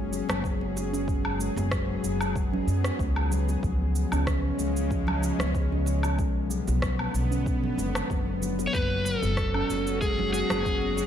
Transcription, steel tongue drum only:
Already playing: G#3
0.12 F#3
0.44 F#3
0.61 B3
0.93 C#4
1.40 G#3
1.72 F#3
2.04 F#3
2.21 B3
2.53 C#4
3.00 G#3
3.31 F#3
3.63 F3
3.81 B3
4.12 C#4
4.59 G#3
4.91 F3
5.22 F3
5.40 B3
5.72 C#4
6.18 G#3
6.50 F#3
6.82 F#3
6.99 B3
7.31 C#4
7.78 G#3
8.10 F#3
8.42 F#3
8.59 B3
8.74 F#3
9.06 F#3
9.23 B3
9.55 C#4
10.02 G#3
10.34 F#3
10.65 F#3
10.83 B3

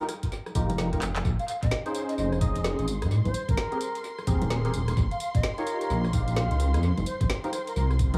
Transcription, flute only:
1.39 F5
1.48 F5
1.62 D#5
2.09 D#5
2.18 D#5
3.25 C5
3.48 A#4
5.11 F5
5.20 F5
5.35 D#5
5.58 A#4
5.81 A#4
7.06 C5
7.21 C5
7.44 C5
7.53 C5
7.67 A#4
7.76 A#4

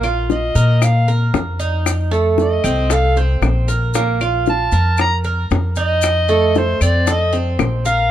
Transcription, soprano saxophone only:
0.32 D#5
0.84 F5
2.42 D#5
2.93 F5
4.50 A5
5.01 A#5
5.79 D#5
6.58 C5
6.82 D5
7.11 D#5
7.86 F5

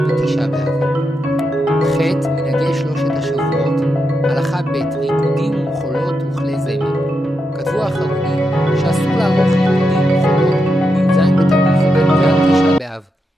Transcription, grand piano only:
0.10 B4
0.53 D#5
0.67 B4
0.82 B4
1.24 C#5
1.39 E5
1.67 G#4
1.82 C#5
2.25 E5
2.39 C#5
2.54 B4
2.96 C#5
3.10 E5
3.39 G#4
3.53 C#5
3.96 E5
4.10 C#5
4.24 B4
4.67 C#5
4.81 E5
5.09 G#4
5.24 C#5
5.67 E5
5.80 C#5
5.95 B4
6.38 C#5
6.53 E5
6.81 G#4
6.95 C#5
7.39 E5
7.53 C#5
7.67 B4
7.95 G#4
8.10 C#5
8.24 F#5
8.53 G#4
8.67 C#5
9.10 F#5
9.24 C#5
9.39 B4
9.66 G#4
9.81 C#5
9.95 F#5
10.24 G#4
10.38 C#5
10.81 F#5
10.96 C#5
11.09 C#5
11.38 A#4
11.51 D#5
11.66 F#5
11.95 A#4
12.10 D#5
12.24 A#4
12.52 F#5
12.66 D#5

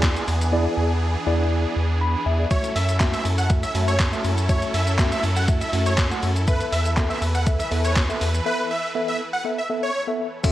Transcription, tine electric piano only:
Already playing: B3 E4 G#4 D5
0.52 B3 E4 G#4 D5
1.27 B3 E4 G#4 D5
2.01 B5
2.26 E5
2.39 G#4 D5
2.51 A3 F#4 E5
3.00 A3 F#4 E5
3.50 A3 F#4 E5
3.74 A3 F#4 E5
4.12 A3 F#4 E5
4.49 A3 F#4 E5
4.98 A3 F#4 E5
5.48 A3 F#4 E5
5.73 A3 F#4 E5
6.11 A3 F#4 F#5
6.47 B3 A4 E5
6.97 B3 A4 E5
7.46 B3 A4 E5
7.71 B3 A4 E5
8.09 B3 A4 E5
8.45 B3 A4 E5
8.95 B3 A4 E5
9.45 B3 A4 E5
9.69 B3 A4 E5
10.07 B3 A4 E5
10.44 C#4 F#4 A4 E5

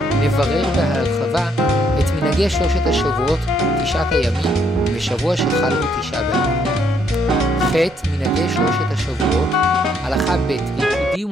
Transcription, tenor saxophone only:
0.00 D#4
0.12 F4
0.31 C#4
0.45 A#3
0.64 F3
0.77 G3
0.95 A#3
1.58 C4
2.03 C#4
2.21 D#4
2.53 F4
2.98 F#4
3.18 G#4
3.47 F4
3.92 F#4
4.11 B4
5.52 B4
5.71 A#4
5.82 G#4
6.03 B3
6.13 D#4
6.33 F#4
6.47 F4
6.66 D4
6.78 C#4
6.98 F#3
7.10 A#3
7.29 D#4
7.40 C#4
7.60 F#4
8.55 F#4
8.88 D#4
9.53 F#4
9.84 D#4
10.83 C3
10.94 F3

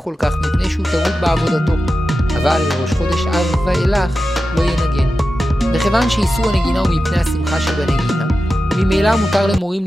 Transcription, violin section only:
0.85 D#5
1.26 F5
2.30 D#5
2.92 C#5
3.33 C5
4.16 C#5
4.57 D#5
5.61 C#5
6.23 F5
7.47 D#5
7.88 F5
8.92 D#5
9.54 C#5

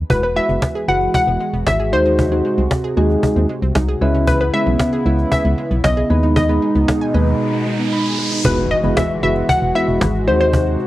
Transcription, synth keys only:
0.10 G#3 E4 F#4 B4
0.36 G#3 E4 F#4 B4
0.88 G#3 E4 F#4 B4
1.92 G#3 D#4 F#4 C5
2.31 G#3 D#4 F#4 C5
2.97 G#3 D#4 F#4 G#4
4.01 G#3 C#4 E4 B4
4.53 G#3 C#4 E4 B4
5.06 G#3 C#4 E4 B4
6.10 G#3 B3 D#4 B4
6.49 G#3 B3 D#4 B4
7.14 G#3 B3 D#4 B4
7.93 B5
8.44 G#3 B3 E4 F#4 B4
8.84 G#3 B3 E4 F#4 B4
9.23 G#3 B3 E4 F#4 B4
9.75 G#3 B3 E4 F#4 B4
10.27 G#3 C4 D#4 F#4 C5

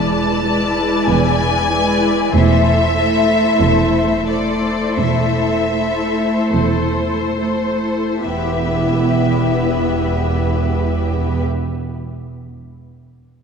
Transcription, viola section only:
Already playing: G#3 E4
0.46 G#3 E4
1.71 G#3 E4
2.34 A3 E4
2.97 A3 E4
4.28 A3 E4
5.75 A3 E4
7.39 A3 E4
8.24 B3 E4

